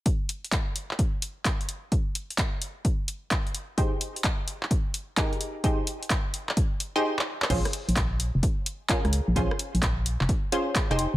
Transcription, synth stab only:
X:1
M:4/4
L:1/16
Q:"Swing 16ths" 1/4=129
K:Ebm
V:1 name="Synth stab"
z16 | z16 | [E=GA=c] z8 z3 [EGAB]4 | [E=GA=c] z8 z2 [EGAc] z4 |
[DFA=c] z8 z3 [DFAB]4 | [DFA=c] z8 z [DFAc]3 [E=GAc] z2 |]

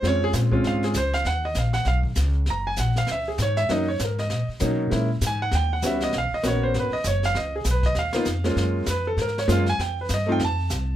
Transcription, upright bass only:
X:1
M:4/4
L:1/8
Q:"Swing" 1/4=197
K:Bbm
V:1 name="Upright bass" clef=bass
F,,2 B,,2 A,,2 D,,2 | [K:Ebm] E,,2 B,,,2 C,,2 D,,2 | G,,,2 B,,,2 D,,2 A,,2 | ^F,,2 A,,2 ^A,, z =B,,2 |
B,,2 A,,2 E,,2 D,,2 | C,, z B,,,2 A,,, z G,,,2 | D,,2 C,,2 E,,2 F,,2 | G,,2 F,,2 A,,2 G,,2 |
F,,2 =G,,2 F,,2 =C,,2 |]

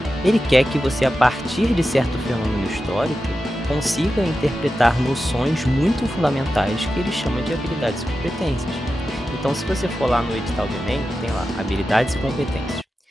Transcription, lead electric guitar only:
X:1
M:4/4
L:1/16
Q:1/4=150
K:Emix
V:1 name="Lead electric guitar"
[Ff]4 [Ee]4 [Dd]6 z2 | [B,B]6 [Dd]2 [Ee]2 [Gg]4 z2 | [Ee]4 [Ee]4 [Cc]6 z2 | [B,B]6 [Dd]2 [Ee]2 [Gg]4 z2 |
[Ff]4 [Ee]4 [Dd]6 z2 | [B,B]4 z2 [Dd]2 [Cc]2 [B,B]4- [B,B] [Dd]- | [Dd]2 [Ee]2 [Ff]2 [Gg]2 [Ff]2 [Ee]4 z2 | z6 e2 e2 =g4 e2 |]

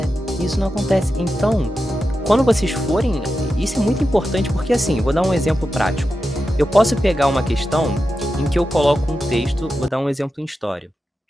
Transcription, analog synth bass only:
X:1
M:4/4
L:1/16
Q:1/4=121
K:Cphr
V:1 name="Analog synth bass" clef=bass
C,, z C,, C,, C,, z C,, C,, C,, z C,, C,, C,, z C,, C,, | C,, z C,, C,, C,, z C,, C,, C,, z C,, C,, C,, z C,, C,, | C,, z C,, C,, C,, z C,, C,, C,, z C,, C,, C,, z C,, C,, | D,, z D,, D,, D,, z D,, D,, D,, z D,, D,, D,, z D,, D,, |
D,, z D,, D,, D,, z D,, D,, D,, z D,, D,, D,, z D,, D,, |]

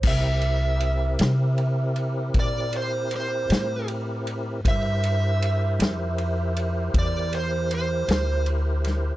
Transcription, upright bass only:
X:1
M:12/8
L:1/8
Q:3/8=52
K:Cmix
V:1 name="Upright bass" clef=bass
C,,3 C,3 B,,3 A,,3 | G,,3 F,,3 E,,3 D,,3 |]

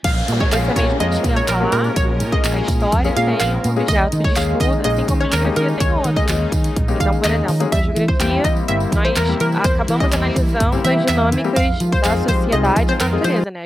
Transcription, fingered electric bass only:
X:1
M:4/4
L:1/8
Q:1/4=125
K:Bbdor
V:1 name="Fingered electric bass" clef=bass
B,,, B,, B,,, B,, F,, B,, B,,, B,, | B,,, B,, B,,, B,, F,, B,, B,,, B,, | E,, E, E,, E, B,,, E, E,, E, | E,, E, E,, E, B,,, E, E,, E, |
=E,, =E, E,, E, G,,, E, E,, E, | =E,, =E, E,, E, G,,, E, E,, E, | F,, F, F,, F, C,, F, F,, F, |]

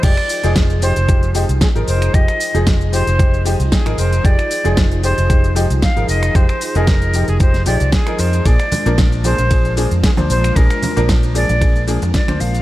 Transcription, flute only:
X:1
M:4/4
L:1/16
Q:"Swing 16ths" 1/4=114
K:Fdor
V:1 name="Flute"
d4 z2 c4 z2 A2 c2 | e4 z2 c4 z2 A2 c2 | d4 z2 c4 z2 f2 e2 | c3 B4 A c2 d2 A2 c2 |
d4 z2 c4 z2 A2 c2 | B4 z2 d4 z2 d2 f2 |]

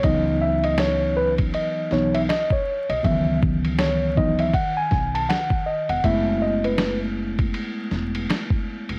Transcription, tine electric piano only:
X:1
M:4/4
L:1/16
Q:"Swing 16ths" 1/4=80
K:C#m
V:1 name="Tine electric piano"
d2 e d c2 B2 d2 c e d c2 d | e2 z2 c2 d e f g2 a f2 d f | e2 d B2 z8 z3 |]
V:2 name="Tine electric piano" clef=bass
[E,F,B,D]8- [E,F,B,D]2 [E,F,B,D]2 z4 | [D,E,F,B,]6 [E,F,B,D]2 z8 | [G,A,B,E]16 |]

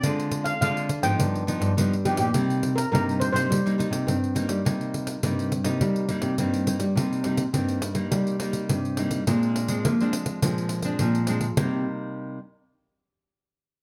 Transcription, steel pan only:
X:1
M:4/4
L:1/16
Q:1/4=104
K:Cm
V:1 name="Steel pan"
d3 f f3 g3 z4 G G- | G3 B B2 c c8- c- | c12 z4 | z16 |
z16 | z16 |]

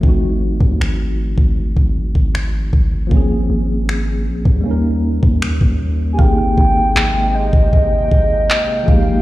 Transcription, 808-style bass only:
X:1
M:4/4
L:1/16
Q:1/4=78
K:Fm
V:1 name="808-style bass" clef=bass
A,,,3 E,, A,,,3 A,,,2 A,,,2 A,,,3 A,,,2 | A,,,2 A,,,4 B,,, E,,4 E,,2 E,,3 | A,,,2 A,,,2 A,,,3 A,,,3 A,,,2 z2 A,,,2 |]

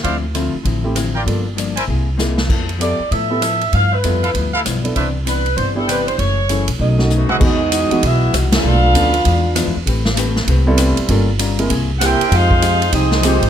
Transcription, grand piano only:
X:1
M:4/4
L:1/8
Q:"Swing" 1/4=195
K:Ephr
V:1 name="Grand piano"
z2 [A,CEF] z2 [A,CEG] z2 | [_B,DFA] z4 z [B,^DE^G] z | z2 [B,EGA] z2 [B,EGA] z2 | z2 [B,EFA] z4 [B,DEA] |
z4 z [B,DEG]3 | z2 [A,^CE_A] z2 [=A,C^D^F] z2 | [E,^G,B,^D^F] z2 [E,G,B,DF] z4 | z2 [F,B,_D=DA] z3 [F,B,DEB] z |
z4 z [G,B,CEA]3 | [G,_B,_DFA] z2 [_A,B,CE_B] z4 | z6 [_A,C_EFG]2 |]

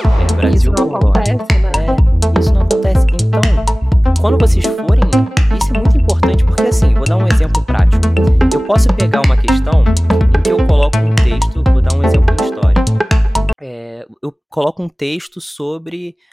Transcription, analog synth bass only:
X:1
M:4/4
L:1/16
Q:"Swing 16ths" 1/4=124
K:Am
V:1 name="Analog synth bass" clef=bass
A,,, E,,4- E,, z4 A,, z3 G,,,2 | A,,, E,,4- E,, z4 A,,2 C,, A,,,2 C,, | A,,, E,,4- E,, z4 A,, z3 G,,,2 | A,,, E,,4- E,, z4 A,,2 C,, A,,,2 C,, |
A,,, E,,4- E,, z4 A,, z3 G,,,2 | A,,, E,,4- E,, z4 A,,2 C,, A,,,2 C,, | A,,, E,,4- E,, z4 A,, z3 G,,,2 |]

